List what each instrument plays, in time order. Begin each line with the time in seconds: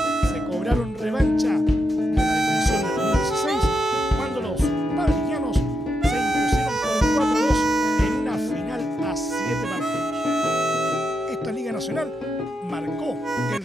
Already playing: steel-string acoustic guitar B2 E4 G#4, harmonica E5
0.04 steel-string acoustic guitar D4
0.22 steel-string acoustic guitar G#2, kick
0.52 steel-string acoustic guitar A2
0.70 steel-string acoustic guitar B2 A4, kick
1.00 steel-string acoustic guitar A3
1.19 steel-string acoustic guitar F#3 D#4, kick
1.67 steel-string acoustic guitar F#2, kick
1.98 steel-string acoustic guitar A3
2.17 steel-string acoustic guitar F#3 A4, harmonica G5, kick
2.48 steel-string acoustic guitar A3
2.66 steel-string acoustic guitar A2 E3 C#4 G4, kick
2.70 steel-string acoustic guitar A4
2.83 harmonica B4
2.97 steel-string acoustic guitar C#4, harmonica E5
3.14 steel-string acoustic guitar E3 G4, harmonica B4, kick
3.31 harmonica A4
3.47 harmonica A4
3.63 steel-string acoustic guitar E3, kick
3.92 steel-string acoustic guitar C#4
4.11 steel-string acoustic guitar G2, kick
4.40 steel-string acoustic guitar F#2
4.59 steel-string acoustic guitar E2 E3 D4 E4 G#4, kick
4.90 steel-string acoustic guitar D4
5.07 steel-string acoustic guitar E3 E4, kick
5.55 steel-string acoustic guitar B2, kick
5.86 steel-string acoustic guitar D4
6.03 steel-string acoustic guitar E3 G#4, harmonica G5, kick
6.34 steel-string acoustic guitar D4
6.52 steel-string acoustic guitar B2 A4, kick
6.69 harmonica B4
6.84 steel-string acoustic guitar A3, harmonica D5
7.01 steel-string acoustic guitar F#3 D#4, harmonica B4, kick
7.19 harmonica A4
7.35 harmonica B4
7.50 steel-string acoustic guitar F#2, kick
7.82 steel-string acoustic guitar A3
7.99 steel-string acoustic guitar F#3 A4, kick
8.31 steel-string acoustic guitar A3
8.48 steel-string acoustic guitar E2 E3 D4 E4 G#4
8.79 steel-string acoustic guitar D4
8.98 steel-string acoustic guitar E3 E4
9.31 harmonica B4
9.46 steel-string acoustic guitar B2
9.64 harmonica C#5
9.76 steel-string acoustic guitar D4
9.80 harmonica E5
9.94 steel-string acoustic guitar E3 G#4
10.12 harmonica E5
10.25 steel-string acoustic guitar D4
10.43 steel-string acoustic guitar A2 E3 C#4 G4 A4
10.74 steel-string acoustic guitar C#4
10.92 steel-string acoustic guitar E3 G4
11.41 steel-string acoustic guitar E3
11.71 steel-string acoustic guitar C#4
11.91 steel-string acoustic guitar E3 A4
12.21 steel-string acoustic guitar C#4
12.39 steel-string acoustic guitar E2 G#4
12.70 steel-string acoustic guitar D4
12.87 steel-string acoustic guitar E3 E4
13.23 harmonica B4
13.37 steel-string acoustic guitar B2
13.54 harmonica C#5